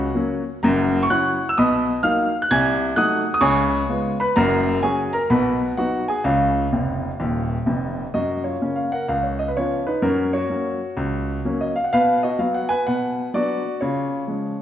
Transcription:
Already playing: F#4 C#5 F#5
0.15 F#3 A#3 C#4
0.63 F#1 F#2 A#4 F#5 A#5
1.03 C#6
1.10 F#3 C#4 E4 F#5 C#6 F#6
1.49 E6
1.58 B1 B2 D#5 B5 D#6
2.03 F#3 A#3 D#4 F5 F6
2.42 F#6
2.51 C2 C3 G#5 G#6
2.96 F#3 A3 D#4 F#5 D#6 F#6
3.34 D#6
3.41 C#2 C#3 C#5 G#5 C#6
3.89 G#3 B3 F4
4.20 B4 B5
4.36 F#1 F#2 A#4 F#5 A#5
4.83 F#3 C#4 F#4 G#4 G#5
5.13 A#4 A#5
5.30 B1 B2 B4 F#5 B5
5.77 F#3 B3 D#4 F#4 F#5
6.08 G#4 G#5
6.24 C#2 C#3 F4 C#5 F5
6.72 F1 F2
7.20 D#1 D#2
7.66 F1 F2
8.14 F#2 F#4 D#5
8.44 F4 C#5
8.61 C#3 A#3 C#4
8.76 F5
8.92 A#4 F#5
9.08 C#2 F5
9.23 C#5
9.39 D#5
9.48 B4
9.57 F3 B3 C#4 F4 C#5
9.87 D#4 B4
10.02 F#2 C#4 A#4
10.33 F#4 C#5
10.50 F#3 A#3 C#4
10.97 C#2
11.45 F#3 A#3 C#4
11.61 D#5
11.76 F5
11.84 F#5
11.93 B2 B4 F5
12.23 F#4 D#5
12.39 F#3 B3 F5
12.55 F#5
12.69 B4 G#5
12.87 B2 B4 F#5
13.34 F#3 B3 D4 F#4 D5
13.81 C#3 F4 C#5
14.28 F3 G#3 C#4

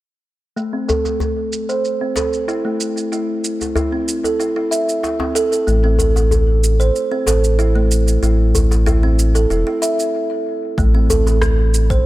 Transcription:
0.56 A3, shaker
0.73 C4
0.88 A4, djembe bass, shaker
1.05 djembe tone, shaker
1.20 djembe bass, shaker
1.53 shaker
1.69 C5, shaker
1.85 shaker
2.01 C4
2.16 A4, djembe slap, djembe tone, shaker
2.33 shaker
2.48 E4, shaker
2.65 A3
2.80 shaker
2.97 shaker
3.12 E4, shaker
3.44 shaker
3.61 djembe tone, shaker
3.76 E4, djembe bass, shaker
3.92 C4
4.08 shaker
4.24 A4, djembe tone, shaker
4.40 E4, shaker
4.56 E4
4.71 E5, shaker
4.89 shaker
5.03 E4, djembe slap, shaker
5.20 C4, djembe tone
5.35 A4, shaker
5.52 A4, shaker
5.67 A1 A3, shaker
5.84 C4
5.99 A4, djembe bass, shaker
6.16 djembe tone, shaker
6.31 djembe bass, shaker
6.64 shaker
6.80 C5, shaker
6.96 shaker
7.12 C4
7.26 A1 A4, djembe slap, djembe tone, shaker
7.44 shaker
7.59 E4, shaker
7.76 A3
7.91 shaker
8.08 shaker
8.23 A1 E4, shaker
8.55 djembe bass, shaker
8.71 djembe slap, djembe tone, shaker
8.86 E4, djembe bass, shaker
9.03 C4
9.19 shaker
9.35 A4, djembe tone, shaker
9.50 E1 E4, shaker
9.67 E4
9.82 E5, shaker
9.99 shaker
10.78 A1 A3, kick, shaker
10.95 C4
11.10 A4, djembe bass, shaker
11.27 djembe tone, shaker
11.42 cross-stick, djembe bass, shaker
11.74 shaker
11.90 C5, kick, shaker

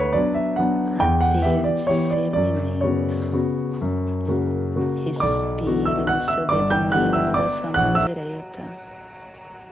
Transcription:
Already playing: D2 B4 C#5
0.13 F#3 B3 D4 D5
0.34 E5
0.56 F#3 B3 D4 F#5
1.00 E2 G5
1.21 F#5
1.42 E3 B3 G4 E5
1.64 D5
1.87 E3 B3 G4 C#5
2.10 D5
2.33 F#2 D5
2.81 C#3 B3 F#4 C#5
3.33 C#3 B3 F#4
3.81 F#2
4.28 C#3 A#3 F#4
4.76 C#3 A#3 F#4
5.20 B1 D5 D6
5.66 D3 B3 F#4
5.85 E5 E6
6.07 F#5 F#6
6.28 E5 E6
6.49 G1 D5 D6
6.70 G5 G6
6.92 D3 B3 G4 F#5 F#6
7.13 E5 E6
7.34 D5 D6
7.74 A#1 F#5 F#6
7.95 E5 E6

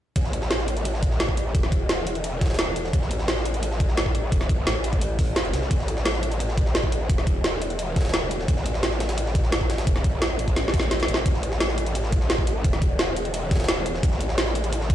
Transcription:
0.16 A1, kick, closed hi-hat
0.25 snare
0.33 closed hi-hat
0.42 snare
0.51 snare, closed hi-hat
0.59 snare
0.68 closed hi-hat
0.77 closed hi-hat
0.85 closed hi-hat
0.94 snare
1.03 kick, closed hi-hat
1.11 snare
1.20 snare, closed hi-hat
1.29 kick
1.37 closed hi-hat
1.55 E1, kick, closed hi-hat
1.63 snare, closed hi-hat
1.72 E1, kick, closed hi-hat
1.89 snare, closed hi-hat
2.07 closed hi-hat
2.15 closed hi-hat
2.24 closed hi-hat
2.41 kick, snare, closed hi-hat
2.46 snare, closed hi-hat
2.50 snare, closed hi-hat
2.54 snare, closed hi-hat
2.59 snare, closed hi-hat
2.76 closed hi-hat
2.85 snare
2.93 A1, kick, closed hi-hat
3.02 snare
3.11 closed hi-hat
3.19 snare
3.28 snare, closed hi-hat
3.37 snare
3.45 closed hi-hat
3.54 closed hi-hat
3.63 closed hi-hat
3.71 snare
3.80 kick, closed hi-hat
3.89 snare
3.97 snare, closed hi-hat
4.06 kick
4.15 closed hi-hat
4.32 E1, kick, closed hi-hat
4.41 snare, closed hi-hat
4.49 A1, kick, closed hi-hat
4.67 A1, snare, closed hi-hat
4.84 closed hi-hat
4.93 kick, closed hi-hat
5.01 closed hi-hat
5.19 A1, kick, closed hi-hat, open hi-hat
5.36 snare, closed hi-hat
5.45 closed hi-hat
5.53 C2, snare, closed hi-hat
5.62 snare
5.71 A1, kick, closed hi-hat
5.79 snare
5.88 closed hi-hat
5.97 snare
6.05 snare, closed hi-hat
6.14 snare
6.23 closed hi-hat
6.32 closed hi-hat
6.40 closed hi-hat
6.49 snare
6.58 kick, closed hi-hat
6.66 snare
6.75 snare, closed hi-hat
6.84 kick
6.92 closed hi-hat
7.10 E1, kick, closed hi-hat
7.18 snare, closed hi-hat
7.27 E1, kick, closed hi-hat
7.44 snare, closed hi-hat
7.62 closed hi-hat
7.70 closed hi-hat
7.79 closed hi-hat
7.96 kick, snare, closed hi-hat
8.01 snare, closed hi-hat
8.05 snare, closed hi-hat
8.09 snare, closed hi-hat
8.14 snare, closed hi-hat
8.31 closed hi-hat
8.40 snare
8.48 A1, kick, closed hi-hat
8.57 snare
8.66 closed hi-hat
8.74 snare
8.83 snare, closed hi-hat
8.92 snare
9.00 snare, closed hi-hat
9.09 snare, closed hi-hat
9.18 closed hi-hat
9.26 snare
9.35 kick, closed hi-hat
9.44 snare
9.52 snare, closed hi-hat
9.61 kick
9.70 snare, closed hi-hat
9.78 snare, closed hi-hat
9.87 E1, kick, closed hi-hat
9.96 snare, closed hi-hat
10.04 A1, kick, closed hi-hat
10.22 snare, closed hi-hat
10.39 A1, closed hi-hat
10.48 kick, closed hi-hat
10.56 A1, snare, closed hi-hat
10.68 snare
10.74 kick, closed hi-hat, open hi-hat
10.80 snare, closed hi-hat
10.91 snare, closed hi-hat
11.00 snare, closed hi-hat
11.03 snare
11.08 A1, closed hi-hat
11.14 snare, closed hi-hat
11.17 snare
11.26 A1, kick, closed hi-hat
11.34 snare
11.43 closed hi-hat
11.52 snare
11.60 snare, closed hi-hat
11.69 snare
11.78 closed hi-hat
11.86 closed hi-hat
11.95 closed hi-hat
12.04 snare
12.12 kick, closed hi-hat
12.21 snare
12.30 snare, closed hi-hat
12.38 kick
12.47 closed hi-hat
12.64 E1, kick, closed hi-hat
12.73 snare, closed hi-hat
12.82 E1, kick, closed hi-hat
12.99 snare, closed hi-hat
13.16 closed hi-hat
13.25 closed hi-hat
13.34 closed hi-hat
13.51 kick, snare, closed hi-hat
13.55 snare, closed hi-hat
13.60 snare, closed hi-hat
13.64 snare, closed hi-hat
13.69 snare, closed hi-hat
13.86 closed hi-hat
13.95 snare
14.03 A1, kick, closed hi-hat
14.12 snare
14.21 closed hi-hat
14.29 snare
14.38 snare, closed hi-hat
14.47 snare
14.55 closed hi-hat
14.64 closed hi-hat
14.73 closed hi-hat
14.81 snare
14.90 kick, closed hi-hat

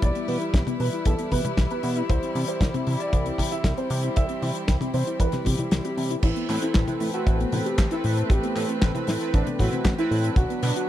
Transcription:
Already playing: G3 E4 B4
0.02 B1 E3 D5, kick, closed hi-hat
0.15 B3, closed hi-hat
0.28 B2 E3, open hi-hat
0.41 E4, closed hi-hat
0.54 B1 E3, kick, snare, closed hi-hat
0.67 B3, closed hi-hat, high tom
0.80 B2 E3 B4, open hi-hat
0.93 E4, closed hi-hat
1.05 B1 E3 A4, kick, closed hi-hat
1.19 B3, closed hi-hat
1.31 B2 E3 B4, kick, open hi-hat, high tom
1.45 E4, closed hi-hat, high tom
1.57 B1 E3, kick, snare, closed hi-hat
1.70 B3 B4, closed hi-hat
1.83 B2 E3, open hi-hat
1.96 E4, closed hi-hat
2.09 C2 E3 C4 C5, kick, closed hi-hat
2.23 C4, closed hi-hat
2.35 C3 E3, open hi-hat
2.48 E4 C5, closed hi-hat
2.61 C2 E3, kick, snare, closed hi-hat
2.74 C4, closed hi-hat, high tom
2.87 C3 E3, open hi-hat
3.00 E4 D5, closed hi-hat
3.13 C2 E3, kick, closed hi-hat
3.26 C4, closed hi-hat
3.38 C3 E3, kick, open hi-hat, high tom
3.52 E4 E5, closed hi-hat
3.64 C2 E3, kick, snare, closed hi-hat
3.78 C4 C5, closed hi-hat
3.90 C3 E3, open hi-hat
4.03 E4, closed hi-hat
4.16 C2 E3 E5, kick, closed hi-hat
4.29 C4, closed hi-hat
4.42 C3 E3, open hi-hat
4.55 E4, closed hi-hat
4.68 C2 E3, kick, snare, closed hi-hat
4.81 C4, closed hi-hat, high tom
4.94 C3 E3 C5, open hi-hat
5.07 E4, closed hi-hat
5.20 C2 E3 B4, kick, closed hi-hat
5.32 C4, snare, closed hi-hat, high tom
5.45 C3 E3 G4, kick, open hi-hat, high tom
5.58 E4, closed hi-hat, high tom
5.71 C2 E3, snare, closed hi-hat
5.84 C4 G4, closed hi-hat
5.97 C3 E3, open hi-hat
6.10 E4, closed hi-hat
6.23 A1 E3 A3 C4 E4 B4, kick, closed hi-hat, crash
6.36 B3, closed hi-hat
6.49 A2 E3 C4 E4 A4 B4, clap, open hi-hat
6.62 C4 E4, closed hi-hat
6.74 A1 E3, kick, snare, clap, closed hi-hat
6.88 C4 E4 A4 B4, closed hi-hat, high tom
7.00 A2 E3, open hi-hat
7.14 C4 E4 F#4 A4 B4, closed hi-hat
7.27 A1 E3, kick, closed hi-hat
7.40 B3, closed hi-hat
7.52 A2 E3 C4 E4 A4 B4, open hi-hat, high tom
7.66 C4 G4, closed hi-hat
7.78 A1 E3, kick, snare, clap, closed hi-hat
7.91 C4 E4 A4 B4, closed hi-hat
8.04 A2 E3, open hi-hat
8.17 A4, closed hi-hat
8.30 A1 E3 G4, kick, closed hi-hat
8.43 B3, closed hi-hat
8.56 A2 E3 C4 E4 A4 B4, clap, open hi-hat
8.69 C4, closed hi-hat
8.82 A1 E3, kick, snare, clap, closed hi-hat
8.95 C4 E4 A4 B4, closed hi-hat, high tom
9.07 A2 E3 E4, snare, open hi-hat
9.21 C4 E4 A4 B4, closed hi-hat
9.34 A1 E3 D4, kick, closed hi-hat
9.47 B3, closed hi-hat, high tom
9.59 A2 E3 C4 E4 F#4 A4 B4, kick, open hi-hat, high tom
9.72 C4, closed hi-hat, high tom
9.85 A1 E3, kick, snare, clap, closed hi-hat
9.98 C4 E4 A4 B4, closed hi-hat
10.11 A2 E3, open hi-hat
10.24 A4, closed hi-hat
10.36 B1 D3 F#3 D4 F#4, kick, closed hi-hat
10.50 B3, closed hi-hat
10.63 B2 D3 B3 D4 F#4 B4, clap, open hi-hat
10.76 D4 F#4, closed hi-hat

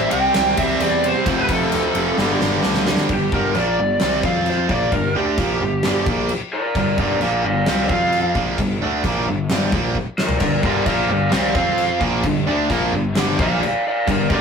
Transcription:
Already playing: C3 G3 C4
0.10 C2 C3 G3 C4 G5, ride
0.34 C2, snare, ride
0.57 C2 C3 G3 C4 E5, kick, ride
0.80 E2 C3 G3 C4 D5, ride
1.04 C3 G3 C4 C5, ride
1.26 F1 F2 C3 F3, kick, ride
1.38 B4
1.49 F1, kick, ride
1.53 A4
1.72 D2, ride
1.95 F1 F2 C3 F3, ride
2.18 G1 G2 D3 G3, snare
2.41 G1, snare
2.63 D2, snare
2.74 snare
2.87 G2 D3 G3, snare
2.97 snare
3.09 G1 G2 D3, kick, crash
3.13 G4
3.32 G1 G2 D3 G3 A#4, kick
3.55 A#1 A#2 F3 A#3 D5, snare, crash
3.79 G1 G2 D3
4.00 C2 C3 G3 C4, snare, crash
4.23 F2 F3 C4 F4 F5, kick
4.46 C5, crash
4.69 A#1 A#2 F3 A#3 D5, kick
4.92 G1 G2 D3 A#4, kick, crash
5.15 D2 D3 A3 D4 G4
5.38 A#1 A#2 F3 A#3, kick, snare, crash
5.61 G1 G2 D3
5.83 G1 G2 D3 G3, snare, crash
6.06 A#1 A#2 F3 A#3, kick
6.29 crash
6.53 A#4 D5
6.75 G1 G2 D3 A#4 D5, kick, crash
6.98 G1 G2 D3 G3 A#4 D5, kick
7.20 A#1 A#2 F3 A#3 D5 F5, snare, crash
7.44 G1 G2 D3 D5 F5
7.66 C2 C3 G3 C4 D5 F5, snare, crash
7.89 F2 F3 C4 F4 F5, kick
8.13 crash
8.35 A#1 A#2 F3 A#3, kick
8.58 G1 G2 D3, kick, crash
8.81 D2 D3 A3 D4
9.04 A#1 A#2 F3 A#3, kick, snare, crash
9.28 G1 G2 D3
9.49 G1 G2 D3 G3, snare, crash
9.72 A#1 A#2 F3 A#3, kick
9.95 kick
10.18 A#4 D5, snare
10.29 floor tom
10.40 G1 G2 D3 A#4 D5, kick, splash, crash
10.62 G1 G2 D3 G3 A#4 D5, kick
10.86 A#1 A#2 F3 A#3 D5 F5, kick, crash
11.09 G1 G2 D3 D5 F5
11.31 C2 C3 G3 C4 D5 F5, snare, crash
11.54 F2 F3 C4 F4 F5, kick
11.78 crash
11.99 A#1 A#2 F3 A#3, kick
12.23 G1 G2 D3, kick, crash
12.47 D2 D3 A3 D4
12.70 A#1 A#2 F3 A#3, kick, snare, crash
12.92 G1 G2 D3
13.15 G1 G2 D3 G3, snare, crash
13.39 A#1 A#2 F3 A#3 D5 F5, kick
13.63 D5 F5, crash
13.88 D5 F5
14.07 G1 G2 D3 A#4 D5, kick, crash
14.29 G1 G2 D3 G3 A#4 D5, kick

